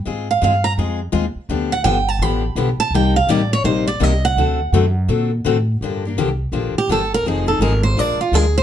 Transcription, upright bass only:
X:1
M:4/4
L:1/8
Q:"Swing" 1/4=167
K:Gm
V:1 name="Upright bass" clef=bass
_A,,2 G,,2 F,,2 E,, z | D,,2 G,,,2 A,,,2 =B,,, z | C,,2 A,,,2 B,,,2 C,,2 | D,,2 ^F,,2 B,,2 A,,2 |
G,,2 C,,2 B,,, z G,,,2 | F,,,2 _A,,,2 B,,, z D,,2 |]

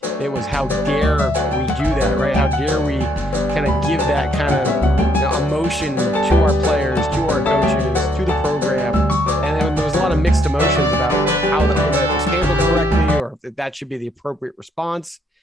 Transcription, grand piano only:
X:1
M:4/4
L:1/8
Q:1/4=182
K:D
V:1 name="Grand piano"
z4 d c d e | f g (3f e c B d g f- | f4 z2 b ^g | a f _e [=f^f] =e f g ^g |
f3 z2 [Aa] [GBdg]2 | [FAdf]2 [Adf^ga]2 z [Acea] [=Gce=g]2 | [FAdf]2 [Adfa]2 z2 e' c' | d' a f d c z3 |
[D,Dd] [D,Dd]2 [G,GB] [D,Dd] [G,GB]2 [D,Dd]- | [D,Dd] [F,FA]2 [C,Cc] [E,EG] [E,EG]2 [D,Dd] |]
V:2 name="Grand piano"
[F,A,D]4 [G,B,D] z3 | [F,A,D] z3 [G,B,C] z3 | [F,A,D]4 [G,B,D]4 | [F,A,D]4 [G,B,C]3 z |
[F,A,D]4 [G,B,D]4 | [F,A,D]3 z [G,B,C]3 z | [F,A,D]4 [G,B,D]3 z | [F,A,D]3 z [G,B,C] z3 |
z8 | z8 |]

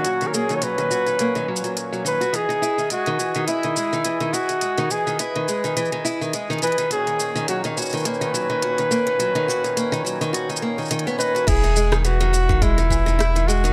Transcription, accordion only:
X:1
M:4/4
L:1/8
Q:"Swing 16ths" 1/4=105
K:Elyd
V:1 name="Accordion"
[A,,F,C]8 | [Gd]8- | [Gd]8 | [A,,D,C]8- |
[A,,D,C]8 | z8 |]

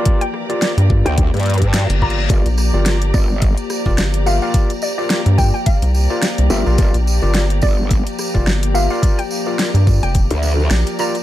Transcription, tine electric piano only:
X:1
M:4/4
L:1/16
Q:"Swing 16ths" 1/4=107
K:Gdor
V:1 name="Tine electric piano"
[FGBd] z2 [FGBd]2 z [FGBd] z6 z [FGBd] z | [FGBd] z2 [FGBd]2 z [FGBd] z4 [FGBd] z2 [FGBe] [FGBd] | [FGBd] z2 [FGBd]2 z [FGBd] z4 [FGBd] z2 [FGBe] [FGBd] | [FGBd] z2 [FGBd]2 z [FGBd] z4 [FGBd] z2 [FGBe] [FGBd] |
[FGBd] z2 [FGBd]2 z [FGBd] z6 z [FGBd] z |]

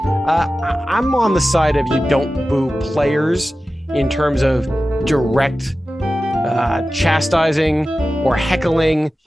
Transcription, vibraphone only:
X:1
M:3/4
L:1/8
Q:"Swing" 1/4=181
K:Gdor
V:1 name="Vibraphone"
g3 f z d'- | d' c'3 a e | [K:Dm] d2 c2 A2 | A2 z3 e |
d2 c2 A A | A2 z3 c | g g f f e d- | d3 z2 e |
d2 c2 B2 |]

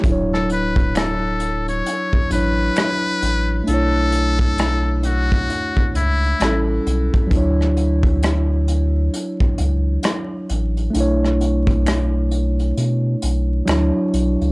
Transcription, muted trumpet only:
X:1
M:4/4
L:1/16
Q:"Swing 16ths" 1/4=66
K:D
V:1 name="Muted trumpet"
z A B2 A3 c3 B6 | A6 F4 E3 z3 | z16 | z16 |]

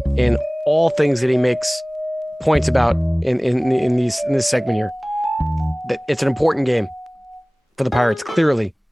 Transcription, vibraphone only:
X:1
M:4/4
L:1/16
Q:"Swing 16ths" 1/4=84
K:Emix
V:1 name="Vibraphone"
c d ^d2 =d c2 ^d8- d- | ^d z3 f e2 =d2 e f2 g a2 f- | f8- f z6 z |]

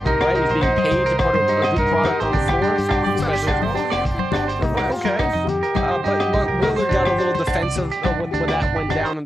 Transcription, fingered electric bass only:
X:1
M:4/4
L:1/16
Q:"Swing 16ths" 1/4=105
K:Cm
V:1 name="Fingered electric bass" clef=bass
C,,3 B,,,2 z C,,2 z G,,3 G,,2 z A,,, | G,,,2 z G,,3 G,,,3 G,,, z F,,,2 z G,,,2 | C,,2 z3 F,,2 z3 G,,2 C,, C,,2 z | G,,,2 z3 C,,2 z3 D,,2 G,,, G,,,2 z |]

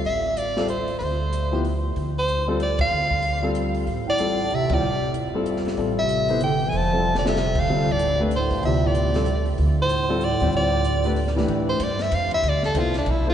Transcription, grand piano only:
X:1
M:3/4
L:1/8
Q:"Swing" 1/4=189
K:Ddor
V:1 name="Grand piano"
z3 [G,CFA] z2 | z3 [F,B,EG] z2 | z3 [G,CFA] z2 | z3 [G,CFA]3 |
z2 [G,CFA] z2 [G,CFG] | z3 [G,CFA]3 | [G,CFA]3 [B,EAc] z2 | z [G,CFA] z [G,CFA] z2 |
[G,CFA] z2 [A,DGB] z2 | [F,B,EG]3 [G,CFA] z2 | z3 [G,CFA] z [G,CFG]- | [G,CFG]2 z [A,DGB] z [E,A,DGB]- |
[E,A,DGB]2 z4 | z2 [B,EAc] z2 [B,EAc] |]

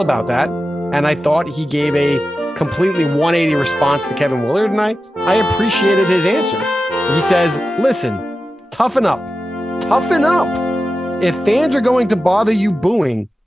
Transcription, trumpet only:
X:1
M:3/4
L:1/8
Q:1/4=101
K:F
V:1 name="Trumpet"
f4- f z | B2 d c B d | c A G3 z | A2 c B A c |
B G F3 z | F6- | F6 |]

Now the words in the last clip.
about that? And I thought he gave a completely 180 response to Kevin Willard, and I I appreciated his answer. He says, "Listen, toughen up, toughen up. If fans are going to bother you booing